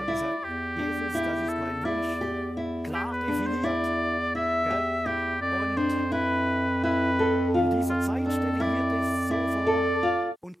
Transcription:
Already playing: C2 D5
0.08 E4
0.43 E2 G4
0.79 D4
1.15 E4
1.49 A4
1.85 E4 D5
2.21 G4
2.57 E4
2.95 G4
3.12 B4
3.28 D4
3.47 C5
3.63 E4 D5
4.35 E4 E5
4.71 G4
5.06 E4 G4
5.41 F2 D5
5.77 D4 C5
6.12 E4 B4
6.84 E4 B4
7.19 A4
7.54 F4
7.90 F4
8.26 D4 A4
8.60 E4 D5
9.31 E4 D5
9.67 A4
10.03 F4

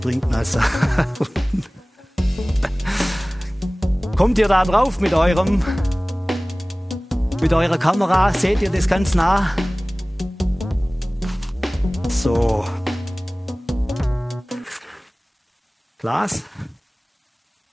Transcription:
Already playing: F#2 B3 C#4
0.02 closed hi-hat
0.13 closed hi-hat
0.23 D2, kick
0.33 B3, closed hi-hat
0.43 F#2
0.54 B1 B3, kick, closed hi-hat
0.64 cross-stick
0.74 B2 C#4, closed hi-hat
0.84 B2, kick
1.15 closed hi-hat
1.36 kick, snare
2.18 F#1 F#3, kick, closed hi-hat, crash
2.38 C#2 A3
2.49 F#1, kick, closed hi-hat
2.56 closed hi-hat
2.63 closed hi-hat
2.80 closed hi-hat
3.00 F#3, snare
3.11 G#1
3.21 closed hi-hat
3.31 closed hi-hat
3.41 closed hi-hat
3.62 F#3, closed hi-hat
3.83 F#1 F#3, kick, closed hi-hat
4.03 A2 A3, closed hi-hat
4.13 E1, kick
4.44 closed hi-hat
4.64 F#3, closed hi-hat
4.85 closed hi-hat
4.96 C#2
5.06 snare
5.16 F#1, kick, closed hi-hat
5.27 F#3
5.37 F#2, closed hi-hat
5.47 B1 B3, kick, closed hi-hat
5.67 D2 C#4
5.78 F#2, kick, closed hi-hat
5.85 closed hi-hat
5.92 closed hi-hat
6.09 closed hi-hat
6.29 B3, snare
6.50 closed hi-hat
6.60 closed hi-hat
6.70 closed hi-hat
6.91 B3, closed hi-hat
7.11 B1 B3, kick, closed hi-hat
7.32 B2 C#4, closed hi-hat
7.39 B2, kick, closed hi-hat
7.46 closed hi-hat
7.73 closed hi-hat
7.93 B3, closed hi-hat
8.14 B2, kick, cross-stick, closed hi-hat
8.35 snare
8.45 B1, kick, closed hi-hat
8.55 B3, snare
8.65 B2, closed hi-hat
8.76 F#1 F#3, kick, closed hi-hat
8.96 C#2 A3
9.07 F#1, kick, closed hi-hat
9.13 closed hi-hat
9.20 closed hi-hat
9.37 closed hi-hat
9.58 F#3, snare
9.68 G#1
9.78 closed hi-hat
9.89 closed hi-hat
9.99 closed hi-hat
10.20 F#3, closed hi-hat
10.40 F#1 F#3, kick, closed hi-hat
10.61 A2 A3, closed hi-hat
10.71 E1, kick
11.02 closed hi-hat
11.22 F#3, closed hi-hat
11.43 closed hi-hat
11.53 C#2
11.63 snare
11.74 F#1, kick, closed hi-hat
11.84 F#3
11.94 F#2, closed hi-hat
12.04 B1 B3, kick, closed hi-hat
12.25 D2 C#4
12.35 F#2, kick, closed hi-hat
12.42 closed hi-hat
12.49 closed hi-hat
12.66 closed hi-hat
12.87 B3, snare
13.07 closed hi-hat
13.18 closed hi-hat
13.28 closed hi-hat
13.48 B3, closed hi-hat
13.69 B1 B3, kick, closed hi-hat
13.89 B2 C#4, closed hi-hat
13.96 B2, kick, closed hi-hat
14.03 closed hi-hat
14.30 closed hi-hat
14.51 B3, closed hi-hat

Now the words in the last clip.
trinken als da unten. Kommt ihr da drauf mit eurem, mit eurer Kamera? Seht ihr das ganz nah? So. Glas.